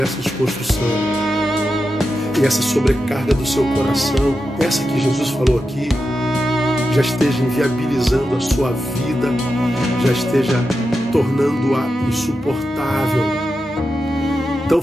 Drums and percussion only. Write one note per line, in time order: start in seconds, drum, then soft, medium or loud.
0.04 snare medium
0.26 snare medium
0.48 snare medium
0.69 kick loud
0.69 crash medium
1.14 closed hi-hat soft
1.57 closed hi-hat medium
2.00 snare loud
2.00 closed hi-hat medium
2.44 closed hi-hat soft
2.87 kick medium
2.87 closed hi-hat medium
3.31 kick loud
3.31 closed hi-hat medium
3.75 closed hi-hat soft
4.17 kick medium
4.17 closed hi-hat medium
4.61 snare loud
4.61 closed hi-hat medium
5.04 closed hi-hat medium
5.47 kick loud
5.47 closed hi-hat medium
5.91 kick loud
5.91 closed hi-hat medium
6.35 closed hi-hat medium
6.78 closed hi-hat medium
7.21 snare loud
7.21 closed hi-hat loud
7.64 closed hi-hat medium
8.07 kick loud
8.07 closed hi-hat medium
8.50 kick loud
8.50 closed hi-hat medium
8.95 closed hi-hat soft
9.39 closed hi-hat medium
9.82 snare medium
10.05 snare medium
10.48 snare medium
10.70 snare medium
10.93 snare medium